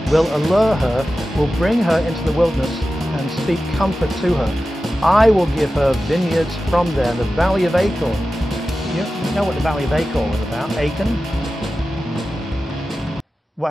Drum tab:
CC |x---------------|----------------|----------------|----------------|
HH |--xxxxxxxxxxx-x-|xxxxx-xxx-xxxxxx|x-xxxxxxxxxxx-x-|xxxxx-xxx-xxxxxx|
SD |----o-------o---|----o-------o---|----o-------oo--|----o-------o---|
T2 |----------------|----------------|----------------|----------------|
FT |----------------|----------------|----------------|----------------|
BD |o-------o--o--o-|o----o--o--o--o-|--------o--o--o-|o----o--o--o--o-|

CC |x---------------|--------------x-|----------------|----------------|
HH |--xxxxxxxxxxx-x-|xxxxx-xxx-xxxx--|--xxxxxxxxxxx-x-|xxxxx-xxx-xx----|
SD |----o-------o---|----o-----o-o---|----o-----o-o---|----o-------o-o-|
T2 |----------------|----------------|----------------|----------------|
FT |----------------|----------------|----------------|----------------|
BD |o-------o--o--o-|o----o--o--o--o-|--------o--o--o-|o----o--o--o----|

CC |----------------|
HH |----------------|
SD |----o-------o---|
T2 |--o-o---------oo|
FT |o---o--o--o---o-|
BD |o-------o-------|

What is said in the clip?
will allure her, will bring her into the wilderness and speak comfort to her. I will give her vineyards from there, the valley of Achor. You know what the valley of Achor was about? Achan? What